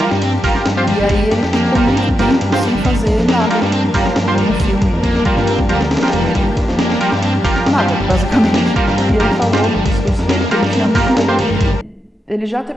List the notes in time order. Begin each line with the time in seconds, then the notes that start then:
Already playing: F3 G3 A#3 D4 G4
0.00 G3 F4 G4 A#4, ride
0.11 G2 G3, snare
0.22 C4, ride
0.44 G1 G3 F4 G4 A#4, kick, open hi-hat, high conga
0.55 G2 F4 G4 A#4, snare
0.66 G2, snare, ride
0.77 C4 F4 G4 C5
0.87 G3, ride, low conga
0.99 G1 G3
1.09 G1 G3, kick, ride
1.31 G2, snare, ride
1.43 F2, snare
1.53 A#3, snare, ride
1.65 snare
1.75 G3 F4 G4 A#4, kick, ride
1.86 G2 G3, snare, low conga
1.97 C4, ride
2.09 kick
2.19 G1 G3 F4 G4 A#4, ride, high conga
2.31 G2, snare
2.41 G2, ride
2.52 C4 F4 G4 C5, snare
2.63 G3, ride
2.74 G1 G3
2.84 G1 G3 A#4, kick, ride
3.07 G2, kick, ride
3.18 F2, snare
3.28 A#3, snare, ride
3.40 snare
3.50 G3 F4 G4 A#4, ride
3.62 G2 G3, snare
3.72 C4, ride
3.94 G1 G3 F4 G4 A#4, kick, open hi-hat, high conga
4.05 G2 F4 G4 A#4, snare
4.16 G2, snare, ride
4.27 C4 F4 G4 C5
4.38 G3, ride, low conga
4.49 G1 G3
4.60 G1 G3, kick, ride
4.82 G2, kick, ride
4.93 F2
5.03 A#3, kick, ride
5.15 snare
5.25 G3 F4 G4 A#4, kick, ride
5.37 G2 G3, snare, low conga
5.47 C4, ride
5.59 kick
5.69 D2 G3 F4 G4 A#4, ride, high conga
5.81 snare
5.91 snare, ride
5.97 snare, ride
6.03 C4 F4 G4 A#4, snare, ride
6.08 snare, ride
6.13 F1 G3, ride
6.24 G3, snare
6.35 G1 G3 G4, kick, ride
6.57 G2, kick, ride
6.68 F2, snare
6.79 A#3, snare, ride
6.90 snare
7.00 G3 F4 G4 A#4, ride, muted conga
7.12 G2 G3, snare
7.23 C4, ride
7.35 muted conga
7.44 G1 G3 F4 G4 A#4, kick, open hi-hat, high conga
7.56 G2 F4 G4 A#4, snare
7.66 G2, snare, ride
7.78 C4 F4 G4 C5
7.88 G3, ride, low conga
8.00 G1 G3, muted conga
8.10 G1 G3, kick, ride
8.32 G2, snare, ride
8.44 F2, snare, muted conga
8.54 A#3, snare, ride
8.66 snare
8.76 G3 F4 G4 A#4, kick, ride, muted conga
8.87 G2 G3, snare, low conga
8.98 C4, ride
9.09 kick
9.20 G1 G3 F4 G4 A#4, ride, high conga
9.31 G2, snare
9.42 G2, ride
9.53 C4 F4 G4 C5, snare
9.63 G3, ride
9.75 G1 G3
9.85 G1 G3 A#4, kick, ride
10.07 G2, kick, ride
10.19 F2, snare
10.29 A#3, snare, ride
10.41 snare
10.51 G3 F4 G4 A#4, ride, muted conga
10.63 G2 G3, snare
10.73 C4, ride
10.86 muted conga
10.95 G1 G3 F4 G4 A#4, kick, open hi-hat, high conga
11.06 G2 F4 G4 A#4, snare
11.17 G2, snare, ride
11.28 C4 F4 G4 C5
11.39 G3, ride, low conga
11.50 G1 G3, muted conga
11.61 G1 G3, kick, ride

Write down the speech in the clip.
né? E aí ele ficou muito tempo sem fazer nada, é, nenhum filme, é, nada, basicamente. E ele falou no discurso dele que ele tinha muito medo de ele já ter